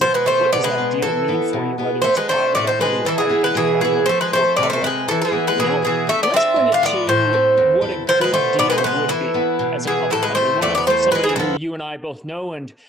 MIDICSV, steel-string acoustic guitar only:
0, 0, Header, 1, 2, 480
1, 0, Start_track
1, 0, Key_signature, 0, "minor"
1, 0, Tempo, 504202
1, 13, Time_signature, 2, 2, 24, 8
1, 11015, End_track
2, 0, Start_track
2, 0, Title_t, "Steel-string acoustic guitar"
2, 0, Program_c, 0, 25
2, 9, Note_on_c, 0, 47, 62
2, 243, Note_on_c, 0, 59, 45
2, 252, Note_on_c, 0, 62, 41
2, 255, Note_on_c, 0, 65, 55
2, 477, Note_off_c, 0, 47, 0
2, 504, Note_on_c, 0, 47, 72
2, 633, Note_off_c, 0, 59, 0
2, 635, Note_off_c, 0, 62, 0
2, 639, Note_off_c, 0, 65, 0
2, 738, Note_on_c, 0, 59, 47
2, 741, Note_on_c, 0, 62, 39
2, 747, Note_on_c, 0, 65, 41
2, 929, Note_off_c, 0, 59, 0
2, 932, Note_off_c, 0, 62, 0
2, 933, Note_off_c, 0, 65, 0
2, 965, Note_off_c, 0, 47, 0
2, 981, Note_on_c, 0, 52, 62
2, 1218, Note_on_c, 0, 59, 43
2, 1226, Note_on_c, 0, 64, 44
2, 1227, Note_on_c, 0, 71, 49
2, 1444, Note_off_c, 0, 52, 0
2, 1457, Note_on_c, 0, 47, 66
2, 1603, Note_off_c, 0, 59, 0
2, 1605, Note_off_c, 0, 71, 0
2, 1606, Note_off_c, 0, 64, 0
2, 1695, Note_on_c, 0, 59, 42
2, 1702, Note_on_c, 0, 64, 39
2, 1707, Note_on_c, 0, 68, 50
2, 1888, Note_off_c, 0, 59, 0
2, 1888, Note_off_c, 0, 64, 0
2, 1894, Note_off_c, 0, 68, 0
2, 1922, Note_off_c, 0, 47, 0
2, 1944, Note_on_c, 0, 50, 64
2, 2173, Note_on_c, 0, 62, 51
2, 2177, Note_on_c, 0, 65, 45
2, 2185, Note_on_c, 0, 69, 45
2, 2406, Note_off_c, 0, 50, 0
2, 2428, Note_on_c, 0, 45, 70
2, 2558, Note_off_c, 0, 62, 0
2, 2562, Note_off_c, 0, 65, 0
2, 2563, Note_off_c, 0, 69, 0
2, 2657, Note_on_c, 0, 62, 49
2, 2662, Note_on_c, 0, 65, 39
2, 2668, Note_on_c, 0, 69, 48
2, 2848, Note_off_c, 0, 62, 0
2, 2852, Note_off_c, 0, 65, 0
2, 2853, Note_off_c, 0, 69, 0
2, 2888, Note_off_c, 0, 45, 0
2, 2903, Note_on_c, 0, 52, 62
2, 3136, Note_on_c, 0, 59, 50
2, 3138, Note_on_c, 0, 64, 47
2, 3148, Note_on_c, 0, 68, 48
2, 3365, Note_off_c, 0, 52, 0
2, 3380, Note_on_c, 0, 47, 69
2, 3520, Note_off_c, 0, 59, 0
2, 3523, Note_off_c, 0, 64, 0
2, 3524, Note_off_c, 0, 68, 0
2, 3622, Note_on_c, 0, 59, 50
2, 3625, Note_on_c, 0, 64, 44
2, 3632, Note_on_c, 0, 68, 46
2, 3812, Note_off_c, 0, 59, 0
2, 3815, Note_off_c, 0, 64, 0
2, 3816, Note_off_c, 0, 68, 0
2, 3844, Note_off_c, 0, 47, 0
2, 3867, Note_on_c, 0, 53, 68
2, 4117, Note_on_c, 0, 60, 53
2, 4123, Note_on_c, 0, 69, 56
2, 4125, Note_on_c, 0, 65, 43
2, 4328, Note_off_c, 0, 53, 0
2, 4360, Note_on_c, 0, 48, 70
2, 4494, Note_off_c, 0, 60, 0
2, 4496, Note_off_c, 0, 65, 0
2, 4496, Note_off_c, 0, 69, 0
2, 4583, Note_on_c, 0, 60, 49
2, 4591, Note_on_c, 0, 65, 45
2, 4593, Note_on_c, 0, 69, 47
2, 4772, Note_off_c, 0, 60, 0
2, 4777, Note_off_c, 0, 69, 0
2, 4778, Note_off_c, 0, 65, 0
2, 4814, Note_off_c, 0, 48, 0
2, 4835, Note_on_c, 0, 52, 62
2, 5062, Note_on_c, 0, 59, 46
2, 5069, Note_on_c, 0, 64, 39
2, 5073, Note_on_c, 0, 68, 55
2, 5292, Note_off_c, 0, 52, 0
2, 5313, Note_on_c, 0, 47, 68
2, 5445, Note_off_c, 0, 59, 0
2, 5446, Note_off_c, 0, 64, 0
2, 5451, Note_off_c, 0, 68, 0
2, 5544, Note_on_c, 0, 59, 43
2, 5550, Note_on_c, 0, 68, 52
2, 5551, Note_on_c, 0, 64, 36
2, 5735, Note_off_c, 0, 59, 0
2, 5735, Note_off_c, 0, 64, 0
2, 5737, Note_off_c, 0, 68, 0
2, 5771, Note_off_c, 0, 47, 0
2, 5779, Note_on_c, 0, 50, 60
2, 6018, Note_on_c, 0, 62, 49
2, 6028, Note_on_c, 0, 65, 47
2, 6032, Note_on_c, 0, 69, 46
2, 6244, Note_off_c, 0, 50, 0
2, 6246, Note_on_c, 0, 45, 68
2, 6402, Note_off_c, 0, 62, 0
2, 6408, Note_off_c, 0, 65, 0
2, 6408, Note_off_c, 0, 69, 0
2, 6487, Note_on_c, 0, 62, 46
2, 6498, Note_on_c, 0, 65, 34
2, 6499, Note_on_c, 0, 69, 51
2, 6685, Note_off_c, 0, 62, 0
2, 6687, Note_off_c, 0, 65, 0
2, 6691, Note_off_c, 0, 69, 0
2, 6717, Note_off_c, 0, 45, 0
2, 6732, Note_on_c, 0, 45, 63
2, 6977, Note_on_c, 0, 60, 52
2, 6983, Note_on_c, 0, 64, 37
2, 6984, Note_on_c, 0, 69, 57
2, 7200, Note_off_c, 0, 45, 0
2, 7211, Note_on_c, 0, 40, 66
2, 7362, Note_off_c, 0, 60, 0
2, 7362, Note_off_c, 0, 64, 0
2, 7365, Note_off_c, 0, 69, 0
2, 7438, Note_on_c, 0, 60, 45
2, 7444, Note_on_c, 0, 64, 40
2, 7445, Note_on_c, 0, 69, 54
2, 7639, Note_off_c, 0, 60, 0
2, 7639, Note_off_c, 0, 64, 0
2, 7642, Note_off_c, 0, 69, 0
2, 7680, Note_off_c, 0, 40, 0
2, 7684, Note_on_c, 0, 47, 62
2, 7925, Note_on_c, 0, 59, 53
2, 7929, Note_on_c, 0, 62, 43
2, 7935, Note_on_c, 0, 65, 60
2, 8156, Note_off_c, 0, 47, 0
2, 8175, Note_on_c, 0, 47, 70
2, 8313, Note_off_c, 0, 59, 0
2, 8316, Note_off_c, 0, 62, 0
2, 8319, Note_off_c, 0, 65, 0
2, 8408, Note_on_c, 0, 59, 48
2, 8417, Note_on_c, 0, 62, 36
2, 8417, Note_on_c, 0, 65, 53
2, 8604, Note_off_c, 0, 59, 0
2, 8605, Note_off_c, 0, 62, 0
2, 8608, Note_off_c, 0, 65, 0
2, 8641, Note_off_c, 0, 47, 0
2, 8647, Note_on_c, 0, 52, 64
2, 8893, Note_on_c, 0, 59, 50
2, 8900, Note_on_c, 0, 64, 44
2, 8901, Note_on_c, 0, 71, 49
2, 9117, Note_off_c, 0, 52, 0
2, 9131, Note_on_c, 0, 47, 71
2, 9278, Note_off_c, 0, 59, 0
2, 9281, Note_off_c, 0, 71, 0
2, 9283, Note_off_c, 0, 64, 0
2, 9372, Note_on_c, 0, 59, 44
2, 9376, Note_on_c, 0, 64, 42
2, 9383, Note_on_c, 0, 68, 52
2, 9565, Note_off_c, 0, 59, 0
2, 9568, Note_off_c, 0, 64, 0
2, 9571, Note_off_c, 0, 68, 0
2, 9598, Note_off_c, 0, 47, 0
2, 9616, Note_on_c, 0, 45, 64
2, 9845, Note_on_c, 0, 57, 50
2, 9856, Note_on_c, 0, 60, 46
2, 9861, Note_on_c, 0, 64, 55
2, 10080, Note_off_c, 0, 45, 0
2, 10103, Note_on_c, 0, 40, 74
2, 10232, Note_off_c, 0, 57, 0
2, 10239, Note_off_c, 0, 60, 0
2, 10242, Note_off_c, 0, 64, 0
2, 10343, Note_on_c, 0, 60, 43
2, 10349, Note_on_c, 0, 57, 48
2, 10354, Note_on_c, 0, 64, 51
2, 10531, Note_off_c, 0, 60, 0
2, 10535, Note_off_c, 0, 57, 0
2, 10537, Note_off_c, 0, 64, 0
2, 10564, Note_off_c, 0, 40, 0
2, 10575, Note_on_c, 0, 40, 63
2, 10810, Note_on_c, 0, 56, 45
2, 10818, Note_on_c, 0, 59, 43
2, 10819, Note_on_c, 0, 64, 60
2, 11015, Note_off_c, 0, 40, 0
2, 11015, Note_off_c, 0, 56, 0
2, 11015, Note_off_c, 0, 59, 0
2, 11015, Note_off_c, 0, 64, 0
2, 11015, End_track
0, 0, End_of_file